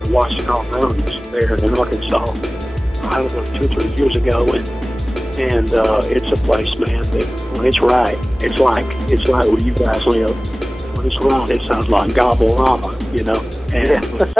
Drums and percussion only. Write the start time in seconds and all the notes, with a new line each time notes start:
0.05 kick, closed hi-hat, ride
0.13 ride
0.22 closed hi-hat, ride
0.30 snare
0.38 snare, closed hi-hat, ride
0.56 snare, closed hi-hat, ride
0.60 snare, ride
0.65 snare, ride
0.68 snare, ride
0.73 closed hi-hat, ride
0.82 snare
0.90 kick, snare, closed hi-hat, open hi-hat
0.99 snare
1.07 snare, closed hi-hat, ride
1.15 snare
1.24 closed hi-hat, ride
1.41 kick, closed hi-hat, crash, ride
1.58 kick, closed hi-hat, ride, tambourine
1.67 snare
1.75 snare, closed hi-hat, ride
1.84 tambourine
1.92 closed hi-hat, ride, tambourine
2.09 snare, closed hi-hat, ride
2.18 ride
2.26 kick, snare, closed hi-hat, ride, tambourine
2.35 snare
2.43 snare, closed hi-hat, ride
2.60 closed hi-hat, ride, tambourine
2.69 snare
2.77 kick, closed hi-hat, ride
2.86 ride
2.94 closed hi-hat, ride, tambourine
3.03 snare, tambourine
3.11 snare, closed hi-hat, ride
3.20 tambourine
3.29 closed hi-hat, ride, tambourine
3.37 ride
3.46 closed hi-hat, ride
3.54 snare, tambourine
3.63 kick, snare, closed hi-hat, open hi-hat, tambourine
3.71 snare
3.80 snare, closed hi-hat, ride
3.88 kick, snare
3.97 closed hi-hat, ride, tambourine
4.14 kick, closed hi-hat, ride
4.31 kick, closed hi-hat, ride, tambourine
4.39 snare
4.47 snare, closed hi-hat, ride
4.57 tambourine
4.65 closed hi-hat, ride, tambourine
4.82 snare, closed hi-hat, ride
4.91 ride
4.98 kick, snare, closed hi-hat, ride, tambourine
5.08 snare
5.16 snare, closed hi-hat, ride
5.33 closed hi-hat, ride, tambourine
5.42 snare
5.50 kick, closed hi-hat, ride
5.59 ride
5.67 closed hi-hat, ride, tambourine
5.76 snare, tambourine
5.84 snare, closed hi-hat, ride
5.93 tambourine
6.01 closed hi-hat, ride, tambourine
6.09 ride
6.18 closed hi-hat, ride
6.27 snare, tambourine
6.35 kick, snare, closed hi-hat, ride, tambourine
6.44 snare
6.52 snare, closed hi-hat, ride
6.61 kick, snare
6.69 closed hi-hat, ride, tambourine
6.86 kick, closed hi-hat, ride
7.03 kick, closed hi-hat, ride, tambourine
7.12 snare
7.20 snare, closed hi-hat, ride
7.29 tambourine
7.37 closed hi-hat, ride, tambourine
7.55 snare, closed hi-hat, ride
7.63 ride
7.72 kick, snare, closed hi-hat, ride, tambourine
7.80 snare
7.89 snare, closed hi-hat, ride
8.06 closed hi-hat, ride, tambourine
8.14 snare
8.23 kick, closed hi-hat, ride
8.32 ride
8.40 closed hi-hat, ride, tambourine
8.49 snare, tambourine
8.56 snare, closed hi-hat, ride
8.66 tambourine
8.74 closed hi-hat, ride, tambourine
8.82 ride
8.91 closed hi-hat, ride
9.00 snare, tambourine
9.08 kick, snare, closed hi-hat, open hi-hat, tambourine
9.17 snare
9.25 snare, closed hi-hat, ride
9.34 kick, snare
9.42 closed hi-hat, ride, tambourine
9.59 kick, closed hi-hat, ride
9.76 kick, closed hi-hat, ride, tambourine
9.85 snare
9.93 snare, closed hi-hat, ride
10.02 tambourine
10.10 closed hi-hat, ride, tambourine
10.28 snare, closed hi-hat, ride
10.36 ride
10.45 kick, snare, closed hi-hat, ride, tambourine
10.53 snare
10.61 snare, closed hi-hat, ride
10.78 closed hi-hat, ride, tambourine
10.87 snare
10.96 kick, closed hi-hat, ride
11.04 ride
11.13 closed hi-hat, ride, tambourine
11.21 snare, tambourine
11.30 snare, closed hi-hat, ride
11.38 tambourine
11.47 closed hi-hat, ride, tambourine
11.55 ride
11.63 snare, closed hi-hat, ride
11.68 snare, ride
11.72 snare, ride
11.77 snare, ride
11.81 kick, snare, closed hi-hat, open hi-hat, tambourine
11.89 snare
11.98 snare, closed hi-hat, ride
12.06 kick, snare
12.09 snare
12.15 closed hi-hat, ride, tambourine
12.21 snare
12.32 kick, closed hi-hat, crash, ride
12.49 kick, closed hi-hat, ride, tambourine
12.58 snare
12.66 snare, closed hi-hat, ride
12.83 closed hi-hat, ride, tambourine
12.92 tambourine
13.00 snare, closed hi-hat, ride
13.09 ride
13.17 kick, snare, closed hi-hat, ride, tambourine
13.26 snare, tambourine
13.34 snare, closed hi-hat, ride
13.51 closed hi-hat, ride, tambourine
13.61 snare
13.68 kick, closed hi-hat, ride
13.77 ride
13.85 closed hi-hat, ride, tambourine
13.94 snare
14.03 snare, closed hi-hat, ride
14.19 closed hi-hat, ride, tambourine
14.28 ride, tambourine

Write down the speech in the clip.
the Ouachita Mountains there in Arkansas. I hunted there two or three years ago, and and uh, it's a place, man, that when it's right, it's like it's like where you guys live. When it's right, it sounds like Gobble Rama, you know. And